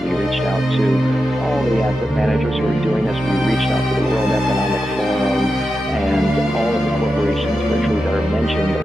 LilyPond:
<<
  \new Staff \with { instrumentName = "Violin section" } { \time 3/4 \key c \dorian \tempo 4 = 61 ees''4 c''4. r8 | g''4 a''4 g''4 | f''4 d''4. r8 | }
  \new Staff \with { instrumentName = "Violin section" } { \time 3/4 \key c \dorian <c' a'>8 <ees' c''>8 <c' a'>8 <ees' c''>8 <d' bes'>8 <f' d''>8 | <ees' c''>8 <g' ees''>8 <ees' c''>8 <g' ees''>8 <ees' c''>8 <g' ees''>8 | <d' b'>8 <f' d''>8 <d' b'>8 <f' d''>8 <ees' c''>8 <g' ees''>8 | }
  \new Staff \with { instrumentName = "Viola section" } { \time 3/4 \key c \dorian <c' ees'>8 <a c'>8 <c' ees'>8 <a c'>8 <bes d'>8 <f bes>8 | <g ees'>8 <ees c'>8 <g ees'>8 <ees c'>8 <g ees'>8 <ees c'>8 | <d d'>8 <f b>8 <d d'>8 <f b>8 <g c'>8 <ees ees'>8 | }
  \new Staff \with { instrumentName = "Cello section" } { \clef bass \time 3/4 \key c \dorian c2 d4 | c2. | d,2 ees,4 | }
  \new Staff \with { instrumentName = "Double bass section" } { \clef bass \time 3/4 \key c \dorian c,2 d,4 | c,2. | d,2 ees,4 | }
>>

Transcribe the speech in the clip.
We reached out to all the asset managers who are doing this. We reached out to the World Economic Forum and all of the corporations virtually that are mentioned or